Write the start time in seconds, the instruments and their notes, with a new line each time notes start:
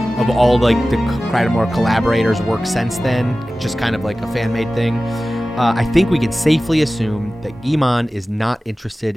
Already playing: double bass section C2, harpsichord C3 D#4 F4, cello section C3, cello A3, viola section D#4, violin section A4 A5
0.15 cello section C2, harpsichord C2, double bass section C2, cello A3, viola section F4, violin section A4 A5
0.28 cello A#3, violin section A#4 A#5
0.40 cello A3, violin section A4 A5
0.64 double bass section C#2, harpsichord C#3 C#4 F4, cello section C#3, cello A#3, violin section A#4
0.68 viola section C#4, violin section A#5
0.80 cello C4, violin section C5 C6
0.92 cello A#3, violin section A#4 A#5
1.19 double bass section F2, cello section F3, harpsichord F3, cello G#3, viola section C#4, violin section G#4 G#5
1.33 cello F#3, violin section F#4 F#5
1.47 cello F3, violin section F4 F5
1.69 harpsichord A3 D#4 F4
1.73 double bass section F1, harpsichord F2, cello section F2, cello A3, viola section C4, violin section A4 A5
1.87 cello A#3, violin section A#4 A#5
2.01 cello C4, violin section C5 C6
2.29 double bass section F#1, cello section F#2, harpsichord F#2, cello F3, viola section D#4, violin section F4 F5
2.59 cello F#3, violin section F#4 F#5
2.87 double bass section A1, harpsichord A2, cello section A2, cello F3, violin section F4 F5, viola section F4
3.02 cello D#3, violin section D#4 D#5
3.18 cello C#3, violin section C#4 C#5
3.49 double bass section F#1, cello section F#2, harpsichord F#2, cello C3, violin section C4 C5, viola section A4
4.14 double bass section A#1, cello section A#2, harpsichord A#2, violin section A#3 A#4, cello A#3, viola section C#4
4.22 harpsichord A#3
4.29 harpsichord C#4
4.36 harpsichord F4
4.43 harpsichord C#5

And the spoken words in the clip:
of all like the Crydamoure collaborators' work since then, just kind of like a fan made thing. Uh, I think we can safely assume that Guy-Man is not interested